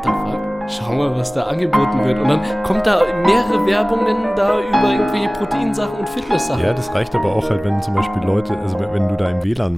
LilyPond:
<<
  \new Staff \with { instrumentName = "Grand piano" } { \time 6/8 \key aes \major \tempo 4. = 76 << { c'''4 r2 | c'''4 r2 | ces'''4 r2 | aes''4 r8 aes''4 r8 |
aes''4 r8 bes''4 r8 | c'''4 r2 | } \\ { r8 c''8 aes''8 c''8 ees''8 c''8 | r8 c''8 aes''8 c''8 ees''8 c''8 | r8 ces''8 f''8 ces''8 d''8 ces''8 | r8 aes'8 aes''8 r8 aes'8 aes''8 |
r8 aes'8 aes''8 r8 bes'8 g''8 | r8 c''8 aes''8 c''8 ees''8 c''8 | } >> }
  \new Staff \with { instrumentName = "Grand piano" } { \clef bass \time 6/8 \key aes \major <aes,, aes,>4. ees'4 r8 | aes,8 ees'4 r4. | aes,8 d'4 r4. | c,8 ees'4 des,4. |
ees,8 ees'4 ees,8 ees'4 | aes,8 ees'4 r4. | }
>>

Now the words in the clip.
the fuck? Schau mal, was da angeboten wird. Und dann kommt da mehrere Werbungen da über irgendwelche Proteinsachen und Fitnesssachen. Ja, das reicht aber auch halt, wenn zum Beispiel Leute, also wenn, du da im WLAN